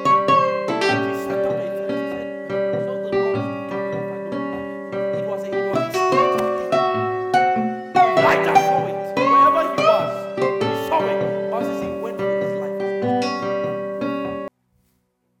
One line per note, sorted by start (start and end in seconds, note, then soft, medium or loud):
0.00 0.26 E2 medium
0.00 0.90 C#4 soft
0.05 0.12 C#5 medium
0.10 1.29 G3 medium
0.28 0.87 E3 medium
0.28 0.39 C#5 loud
0.39 0.69 C5 loud
0.68 0.81 E4 medium
0.68 0.91 A4 medium
0.81 0.92 G4 medium
0.89 1.47 A2 medium
0.89 1.89 C#4 medium
0.89 2.07 G4 medium
1.30 2.48 G3 medium
1.50 2.07 E3 medium
1.89 3.30 C#4 medium
2.11 2.68 E2 medium
2.49 3.70 G3 medium
2.73 3.29 E3 medium
3.12 3.31 G4 medium
3.34 3.90 A2 medium
3.34 4.31 C#4 medium
3.71 4.91 G3 medium
3.92 4.49 E3 medium
4.32 5.73 C#4 medium
4.53 5.10 E2 medium
4.92 5.76 G3 medium
5.13 5.70 E3 medium
5.52 5.73 G4 medium
5.73 6.31 D3 medium
5.73 5.94 E4 medium
5.73 5.86 E5 medium
5.94 6.73 F#4 medium
6.12 7.33 C4 medium
6.12 6.61 D5 loud
6.34 6.92 A3 medium
6.61 6.75 C5 loud
6.72 7.93 F#4 medium
6.72 7.33 E5 medium
6.94 7.52 A2 medium
7.34 8.15 C4 medium
7.34 7.97 F#5 loud
7.56 8.13 A3 medium
7.95 8.15 F#4 medium
7.95 8.16 E5 medium
8.16 8.73 A2 medium
8.16 8.77 E3 medium
8.16 8.55 G3 medium
8.16 9.17 C#4 medium
8.16 10.37 G4 medium
8.16 8.57 E5 loud
8.55 9.78 G3 medium
8.55 9.18 G5 loud
8.78 9.34 E3 medium
9.17 10.61 C#4 medium
9.17 9.79 C#5 loud
9.39 9.95 E2 medium
9.78 10.99 G3 medium
9.78 10.40 E5 loud
9.99 10.56 E3 medium
10.37 10.63 G4 medium
10.41 10.47 C5 medium
10.60 11.16 A2 medium
10.60 11.60 C#4 medium
10.60 11.78 A4 medium
11.00 12.18 G3 medium
11.21 11.77 E3 medium
11.60 13.00 C#4 medium
11.81 12.38 E2 medium
12.19 13.40 G3 medium
12.41 12.98 E3 medium
12.80 13.00 G4 medium
13.02 13.58 A2 medium
13.02 13.22 B3 medium
13.22 14.00 C#4 medium
13.42 14.48 G3 medium
13.64 14.19 E3 medium
14.01 14.48 C#4 medium
14.25 14.48 E2 medium